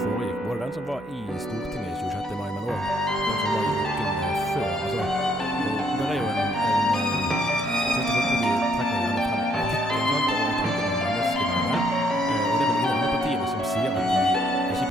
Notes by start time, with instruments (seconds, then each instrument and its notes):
Already playing: grand piano B1 B3 B4
1.28 grand piano D3 F#3 B3, violin D5
1.77 violin F#5
2.25 violin B5
2.68 grand piano G1, violin A#5
2.89 grand piano D5
3.07 grand piano G3, violin C6
3.27 grand piano A3
3.45 grand piano G3, violin A#5
3.66 grand piano D2
3.85 grand piano G4, violin A5
4.05 grand piano D5
4.23 grand piano G3, violin G5
4.43 grand piano G4
4.61 grand piano D5, violin F5
4.80 grand piano G3
4.99 grand piano F#1, violin F#5
5.19 grand piano D5
5.39 grand piano C4, violin A5
5.58 grand piano D4
5.79 grand piano C4, violin F#5
5.99 grand piano F#2
6.18 grand piano G1, violin G5
6.37 grand piano D5
6.56 grand piano A#3, violin A#5
6.74 grand piano C4
6.93 grand piano A#3, violin D#6
7.12 grand piano D2
7.30 grand piano A#1, violin D6
7.49 grand piano D5
7.66 grand piano A#3, violin D#6
7.86 grand piano C4
8.05 grand piano A#3, violin D6
8.24 grand piano F2
8.42 grand piano F4, violin A#5
8.62 grand piano D5
8.80 grand piano A#3, violin A5
9.00 grand piano F4
9.17 grand piano D5, violin G5
9.36 grand piano A#3
9.53 grand piano A1, violin A5
9.72 grand piano D#5
9.90 grand piano C4, violin C6
10.09 grand piano D4
10.27 grand piano C4, violin A5
10.46 grand piano A2
10.64 grand piano A#1, violin D5
10.83 grand piano D5
11.01 grand piano A#3, violin F5
11.21 grand piano C4
11.36 grand piano A#3, violin C6
11.56 grand piano F2
11.73 grand piano A#1, violin A#5
11.92 grand piano C#5
12.10 grand piano C#4, violin B5
12.28 grand piano D4
12.45 grand piano C#4, violin A#5
12.65 grand piano A#2
12.83 grand piano F#4, violin G5
13.02 grand piano C#5
13.20 grand piano C#4, violin F#5
13.40 grand piano F#4
13.59 grand piano C#5, violin E5
13.77 grand piano C#4
13.97 grand piano B1, violin F#5
14.16 grand piano D5
14.34 grand piano B3, violin A5
14.54 grand piano C#4
14.72 grand piano B3, violin F#5